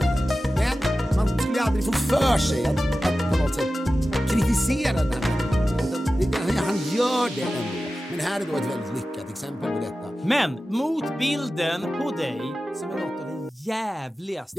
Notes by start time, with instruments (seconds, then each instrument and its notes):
Already playing: synth keys A#3 D#4 G4 C5
0.01 fingered electric bass C2, kalimba D#4 A#4, synth pluck F5, kick, cross-stick, shaker
0.17 high agogo, shaker
0.28 kalimba D#4 C5, synth pluck D#5, open hi-hat
0.44 fingered electric bass C2, cross-stick, shaker
0.56 kick, high agogo, low woodblock, shaker
0.72 kalimba D4 A#4, cross-stick, shaker
0.81 fingered electric bass A#1, synth keys G#3 D4 F4, kalimba D#4 A#4, clap, shaker
0.86 synth keys D#4 A#4, synth pluck D#5
0.99 cross-stick, high agogo, shaker
1.11 fingered electric bass A#1, kick, shaker
1.27 high agogo, shaker
1.39 kalimba C4 G#4, synth pluck C5, cross-stick
1.54 high agogo, shaker
1.65 kick, low woodblock, shaker
1.81 shaker
1.94 fingered electric bass D2, kalimba D4 A#4, clap, shaker
2.09 cross-stick, high agogo, shaker
2.20 fingered electric bass D#2, synth keys G3 D4 D#4 A4, kalimba D4 A#4, kick, cross-stick, shaker
2.29 synth keys A#4
2.37 high agogo, shaker
2.49 kalimba D#4 C5, open hi-hat
2.64 fingered electric bass D2, cross-stick, shaker
2.77 synth pluck D5, kick, high agogo, low woodblock, shaker
2.92 kalimba D4 A#4, cross-stick, shaker
3.02 fingered electric bass F2, synth keys F3 C4 D#4, kalimba D#4 A#4, clap, shaker
3.06 synth keys G#4, synth pluck D#5
3.19 cross-stick, high agogo, shaker
3.32 synth pluck C5, kick, shaker
3.47 high agogo, shaker
3.59 kalimba C4 G#4, synth pluck C5, cross-stick
3.75 high agogo, shaker
3.86 fingered electric bass D#2, kick, low woodblock, shaker
4.02 shaker
4.12 fingered electric bass C2, synth keys G3 C4 D#4, kalimba A#3 G4, synth pluck A#4, clap, shaker
4.17 synth keys A#4
4.29 cross-stick, high agogo, shaker
4.42 fingered electric bass C2, kalimba D#4 A#4, synth pluck A#4, kick, cross-stick, shaker
4.57 high agogo, shaker
4.69 kalimba D#4 C5, shaker
4.84 fingered electric bass C2, cross-stick, shaker
4.97 kick, high agogo, shaker
5.12 kalimba D4 A#4, cross-stick, shaker
5.22 fingered electric bass A#1, synth keys G#3 D#4 F4, kalimba A#4, clap, shaker
5.26 kalimba D#4, synth keys A#4
5.39 cross-stick, high agogo, shaker
5.52 fingered electric bass A#1, synth pluck D#5, kick, shaker
5.67 high agogo, shaker
5.79 kalimba C4 G#4, cross-stick, open hi-hat
5.94 high agogo, shaker
6.06 kick, low woodblock, shaker
6.22 fingered electric bass C2, shaker
6.34 kalimba D4 A#4, clap, shaker
6.49 fingered electric bass D2, cross-stick, high agogo, shaker
6.60 synth keys G3 D4 D#4 A#4, downlifter
7.42 synth keys F3 C4 D#4
7.47 synth keys G#4
8.52 synth keys G3 C4 D4
8.57 synth keys A#4
8.62 synth keys D#4
9.62 synth keys F3 A#3 D#4
9.67 synth keys G#4
11.01 synth keys D#3 A#3 D4 G4
11.82 synth keys F3 C4 D#4
11.87 synth keys G4
11.94 synth keys G#4
12.12 synth keys A#4
12.39 synth keys C5
12.55 synth keys G#4
12.67 synth keys G4
12.82 synth keys F4
12.92 synth keys G3 C4 D#4
12.97 synth keys A#4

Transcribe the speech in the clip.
vidare. Men man skulle aldrig få för sig att, att på något sätt kritisera den här människan för det. Utan det, det, han gör det ändå. Men här är då ett väldigt lyckat exempel på detta. Men mot bilden på dig som är något av det jävligaste.